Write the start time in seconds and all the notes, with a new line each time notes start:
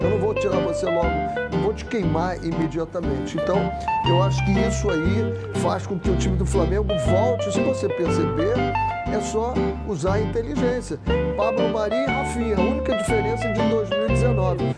0.01 G1 D3 F3 B3 D4 G4 B4
0.36 C5
0.51 D3 F3 B3 D4 G4 D5
0.87 E5
1.02 D2 D3 F3 B3 D4 G4 F5
1.36 B4
1.52 D3 F3 B3 D4 G4
2.02 G1 D3 F3 B3 D4 G4
2.51 D3 F3 B3 D4 G4
3.03 D2 D3 F3 B3 D4 G4
3.38 D5
3.53 D3 F3 B3 D4 G4 F5
3.88 A5
4.04 C2 C3 G3 A#3 E4 G4 A#5
4.38 G5
4.54 C3 G3 A#3 E4 G4 E5
4.89 A#4
5.04 G2 C3 G3 A#3 E4 G4
5.54 C3 G3 A#3 E4 G4
6.04 C2 C3 G3 A#3 E4 G4
6.54 C3 G3 A#3 E4 G4
6.89 D#5
7.05 G2 C3 G3 A#3 E4 G4 E5
7.39 D5
7.54 C3 G3 A#3 E4 G4 C5
7.90 B4
8.05 G1 D3 F3 B3 D4 G4 A4
8.39 D5
8.55 D3 F3 B3 D4 G4 F5
8.75 A5
8.91 F5
9.06 D2 D3 F3 B3 D4 G4
9.55 D3 F3 B3 D4 G4
10.06 G1 D3 F3 B3 D4 G4
10.55 D3 F3 B3 D4 G4
11.06 D2 D3 F3 B3 D4 G4 B4
11.42 C5
11.57 D3 F3 B3 D4 G4 D5
11.91 E5
12.06 D2 D3 A3 C4 F#4 A4 F#5
12.41 A4
12.57 D3 A3 C4 F#4 A4 C5
12.92 E5
13.07 A1 D3 A3 C4 F#4 A4 F#5
13.42 E5
13.57 D3 A3 C4 F#4 A4 D5
13.92 C#5
14.08 C2 C3 G3 A#3 E4 G4 C5
14.58 C2 C3 G3 A#3 E4 G4